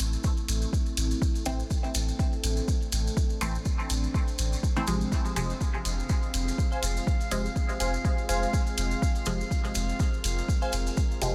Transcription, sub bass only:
0.00 A1
0.48 A1
0.97 A1
1.46 A1
1.95 A1
2.44 A1
2.92 A1
3.41 A1
3.90 A1
4.39 A1
4.88 A1
5.36 F1
5.85 F1
6.34 F1
6.83 F1
7.31 F1
7.80 F1
8.29 F1
8.78 F1
9.26 F1
9.75 F1
10.24 F1
10.73 F1
11.22 F1

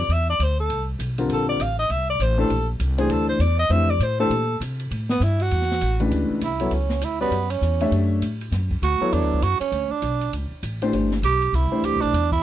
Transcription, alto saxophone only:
0.00 D5
0.12 E5
0.30 D5
0.43 C5
0.60 A4
1.33 A4
1.49 D5
1.62 F5
1.79 D#5
1.91 E5
2.10 D5
2.22 C5
2.39 A4
3.00 G#4
3.12 A4
3.29 C5
3.41 D5
3.59 D#5
3.71 E5
3.90 D5
4.03 C5
4.20 A4
5.10 B3
5.23 E4
5.42 F#4

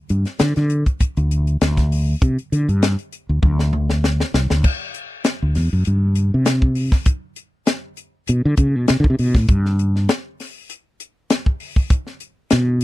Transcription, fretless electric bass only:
0.10 G2
0.41 D3
0.57 D3
1.01 muted fretless electric bass stroke
1.17 D2
1.62 D2
2.22 C3
2.52 D3
2.69 G2
3.29 D2
3.43 D2
4.34 C2
4.51 D2
5.42 D2
5.56 E2
5.73 F#2
5.87 G2
6.34 C3
8.29 B2
8.45 D3
8.58 C#3
8.76 B2
8.90 C3
9.00 D3
9.10 C3
9.19 B2
9.36 A2
9.50 G2
12.53 B2

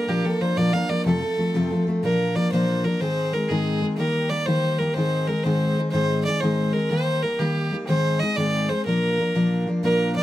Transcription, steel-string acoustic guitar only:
0.08 A#2 F3 A#3 D4 A#4
0.25 F3 A#3 D4 A#4
0.40 F3 A#3 D4 A#4
0.57 A#2 F3 A#3 D4 A#4
0.73 F3 A#3 D4 A#4
0.89 F3 A#3 D4 A#4
1.05 F2 C3 F3 A3 C4 A4
1.21 F3 A3 C4 A4
1.38 F3 A3 C4 A4
1.54 F2 C3 F3 A3 C4 A4
1.70 F3 A3 C4 A4
1.87 F3 A3 C4 A4
2.03 A#2 F3 A#3 D4 A#4
2.36 F3 A#3 D4 A#4
2.52 A#2 F3 A#3 D4 A#4
2.84 F3 A#3 D4 A#4
3.01 G#2 D#3 G#3 C4 D#4 G#4
3.33 G#3 C4 D#4 G#4
3.50 G#2 D#3 G#3 C4 D#4 G#4
3.82 G#3 C4 D#4 G#4
3.98 D#3 G3 A#3 D#4 G4
4.30 G3 A#3 D#4 G4
4.47 D#3 G3 A#3 D#4 G4
4.79 G3 A#3 D#4 G4
4.96 G#2 D#3 G#3 C4 D#4 G#4
5.28 G#3 C4 D#4 G#4
5.45 G#2 D#3 G#3 C4 D#4 G#4
5.77 G#3 C4 D#4 G#4
5.93 G#2 D#3 G#3 C4 D#4 G#4
6.26 G#3 C4 D#4 G#4
6.42 G#2 D#3 G#3 C4 D#4 G#4
6.74 G#3 C4 D#4 G#4
6.91 D#3 G3 A#3 D#4 G4
7.23 G3 A#3 D#4 G4
7.39 D#3 G3 A#3 D#4 G4
7.72 G3 A#3 D#4 G4
7.88 G#2 D#3 G#3 C4 D#4 G#4
8.21 G#3 C4 D#4 G#4
8.37 G#2 D#3 G#3 C4 D#4 G#4
8.69 G#3 C4 D#4 G#4
8.86 A#2 F3 A#3 D4 A#4
9.18 F3 A#3 D4 A#4
9.35 A#2 F3 A#3 D4 A#4
9.66 F3 A#3 D4 A#4
9.83 A#2 F3 A#3 D4 A#4
10.15 F3 A#3 D4 A#4

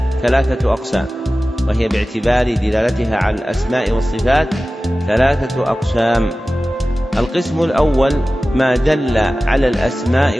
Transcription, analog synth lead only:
Already playing: A4
0.28 G4
0.93 E4
2.89 E4
3.22 F4
3.54 A4
4.19 G4
4.52 A4
5.17 A4
5.82 C5
6.48 C5
7.78 A4
8.43 G4
9.09 F4
9.74 A4
10.06 C5

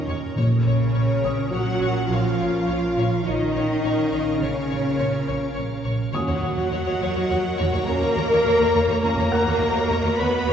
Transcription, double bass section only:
0.08 D#2
0.37 A#1
0.66 A#1
0.95 A#1
1.23 A#1
1.52 A#1
1.81 A#1
2.10 A#1
2.39 A#1
2.68 A#1
2.97 A#1
3.26 A#1
3.55 A#1
3.83 A#1
4.13 A#1
4.41 A#1
4.70 A#1
4.99 A#1
5.28 A#1
5.55 A#1
5.84 A#1
6.14 D#2
6.28 D#2
6.42 D#2
6.56 D#2
6.71 D#2
6.86 D#2
7.01 D#2
7.15 D#2
7.30 D#2
7.59 D#2
7.73 D#2
7.87 D#2
8.01 D#2
8.15 D#2
8.30 D#2
8.44 D#2
8.58 D#2
8.74 D#2
8.88 D#2
9.03 D#2
9.17 D#2
9.30 D#2
9.45 D#2
9.59 D#2
9.74 D#2
9.88 D#2
10.03 D#2
10.17 D#2
10.45 D#2

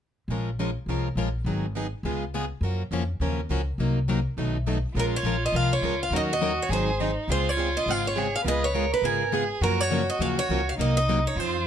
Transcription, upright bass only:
0.28 A#1
0.86 C2
1.15 A#1
1.44 G#1
2.03 C#2
2.61 F#2
2.91 F2
3.20 D#2
3.49 C#2
3.78 C2
4.37 B1
4.95 A#1
5.23 A#1
5.52 C2
5.81 C#2
6.10 D#2
6.69 G#1
7.28 C#2
7.86 G#1
8.44 C#2
9.02 G#1
9.61 F#2
10.19 D#2
10.49 C#2
10.78 C2
11.36 F2

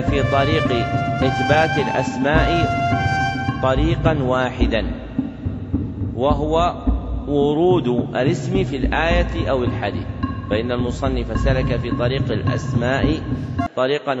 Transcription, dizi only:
0.02 F5
0.08 D5
0.67 F5
1.22 G5
1.80 A5
2.36 F5
2.93 G5
13.59 F5

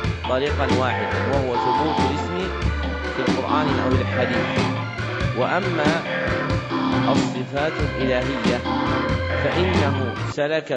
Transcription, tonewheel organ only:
0.45 A4 B4
0.56 F4 A4 B4
1.09 F4 A4 B4
1.74 F4 A4 B4
1.96 F4 G#4
2.01 A4
2.22 F4 A4
2.38 A4 B4
2.44 F4 A4
2.49 F4 A4 D5
2.65 D4 B4
2.88 D4 B4
3.02 F#4 C5
3.11 D4 E4 F#4 B4
3.15 C5
3.32 D4
3.67 E4 F#4 C5
3.92 C#5
3.96 D5
4.18 F5
4.32 E4 F#4 C5
4.39 D5
4.56 C#5
4.61 D5
4.80 F5
4.97 F#4 C5
5.02 D5
5.07 E4 F#4 C5
5.20 C#5 D5
5.46 F5
5.61 F#4 C5
5.69 E4 F#4 D5
5.74 C5
5.87 C#5
5.91 D5
6.26 E4 F#4 C5
6.91 E4 F#4 C5
7.56 F#4 C5
7.61 F5
7.67 E4 F#4 C5
7.82 C5
8.21 E4 A#4
8.25 C5
8.32 D4 E4 A#4
8.85 D4 E4 G4 B4
8.90 C5
9.50 D4 E4 A#4
9.78 G4
10.16 E4 A#4
10.20 F4
10.27 D4 E4 A#4

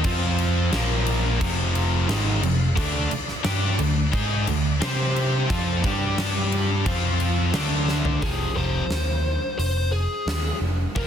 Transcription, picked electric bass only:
0.05 F2
0.73 A#1
1.41 F1
2.09 G#1
2.42 F1
2.77 D2
3.11 muted picked electric bass stroke
3.45 G2
3.79 D2
4.13 G#2
4.48 D2
4.82 C3
5.50 F2
5.84 G2
6.86 F2
7.54 D2
8.22 F1
8.56 F1
8.90 D#2
9.59 F1
10.27 D#2
10.61 F1
10.96 F1

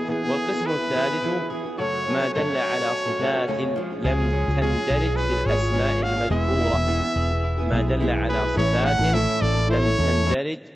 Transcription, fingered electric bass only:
4.05 C#2
4.48 C#2
4.90 B1
5.46 G#1
6.31 E1
6.73 E1
7.16 E1
7.72 B1
8.57 A1
8.99 A1
9.42 A1
9.99 E2

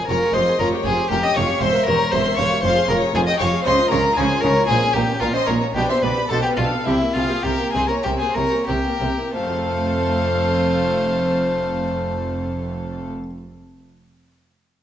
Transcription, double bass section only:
0.08 F1
0.34 F1
0.60 F1
0.85 F1
1.12 F1
1.37 F1
1.62 E1
1.88 E1
2.13 E1
2.38 E1
2.64 F1
2.89 F1
3.15 F1
3.40 F1
3.66 C#2
3.92 C#2
4.18 C#2
4.43 C#2
4.68 A#1
4.94 A#1
5.20 A#1
5.48 A#1
5.75 B1
6.01 B1
6.30 B1
6.57 B1
6.86 C2
7.14 C2
7.44 C2
7.74 C2
8.04 C2
8.35 C2
8.68 C2
9.01 C2
9.35 F1

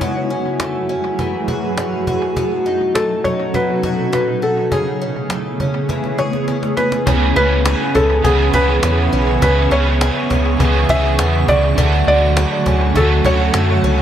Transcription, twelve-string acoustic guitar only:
Already playing: E3 C#4
0.01 F#2 F#4
0.30 C#4
0.60 A3
0.89 C#4
1.19 E3
1.48 F#4
1.78 C#4
2.07 F#4
2.37 B2 F#4
2.66 D#4
2.95 A3
3.25 D#4
3.54 F#3
3.83 F#4
4.12 D#4
4.42 F#4
4.72 C#3 G#4
5.01 C#4
5.31 A3
5.60 C#4
5.90 E3
6.19 G#4
6.48 C#4
6.77 G#4
7.07 C#3 G#4
7.36 C#4
7.65 G#4
7.95 C#4
8.25 B3
8.54 G#4
8.83 B3
9.13 C#4
9.42 C#3 G#4
9.71 C#4
10.01 G#4
10.30 C#4
10.60 B3
10.89 G#4
11.19 B3
11.78 D3 F#4
12.37 F#4
12.66 C#4
12.96 A3
13.25 F#4
13.54 A3
13.84 C#4

